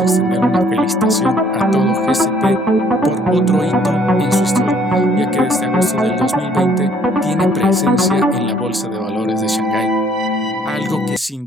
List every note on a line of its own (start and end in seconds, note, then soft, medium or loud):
0.00 0.20 F#3 medium
0.00 0.88 G3 medium
0.00 2.75 E4 medium
0.00 0.88 D5 medium
0.00 0.86 F#5 medium
0.19 0.27 G3 medium
0.42 0.47 B3 loud
0.54 0.63 F#3 loud
0.78 0.83 D4 loud
0.90 2.77 A3 medium
0.90 2.77 C5 medium
0.90 2.77 G5 medium
1.01 1.13 A3 medium
1.25 1.30 C4 medium
1.37 1.42 E4 medium
1.60 1.86 G3 medium
1.84 1.93 A3 medium
2.08 2.13 C4 medium
2.20 2.25 E4 medium
2.43 2.54 G3 loud
2.67 2.78 A3 medium
2.79 4.66 B2 medium
2.79 4.66 G3 medium
2.79 6.53 D4 medium
2.79 4.66 B4 medium
2.79 8.41 F#5 medium
2.90 2.96 B3 medium
3.02 3.07 D4 medium
3.26 3.51 F#3 medium
3.50 3.58 G3 medium
3.73 3.78 B3 loud
3.85 3.90 D4 medium
4.08 4.20 F#3 loud
4.32 4.43 G3 medium
4.56 4.61 B3 medium
4.67 6.55 A3 medium
4.67 4.73 D4 medium
4.67 6.54 C5 medium
4.91 5.16 F#3 medium
5.15 5.23 A3 medium
5.38 5.44 C4 loud
5.50 5.55 D4 medium
5.74 5.85 F#3 loud
5.97 6.09 A3 medium
6.21 6.26 C4 medium
6.33 6.38 D4 medium
6.56 6.82 F#3 medium
6.56 8.43 G3 medium
6.56 8.43 E4 medium
6.56 8.44 D5 medium
6.80 6.89 G3 medium
7.04 7.09 B3 loud
7.16 7.21 D4 medium
7.39 7.50 F#3 loud
7.63 7.74 G3 medium
7.86 7.95 B3 loud
7.98 8.07 F#3 medium
8.10 8.21 G3 medium
8.22 8.30 D4 loud
8.45 10.32 A3 medium
8.45 10.32 E4 medium
8.45 10.32 C5 medium
8.45 10.32 G5 medium
8.45 11.16 B5 medium
10.34 11.16 B2 medium
10.34 11.16 G3 medium
10.34 11.16 D4 medium
10.34 11.16 B4 medium
10.34 11.16 F#5 medium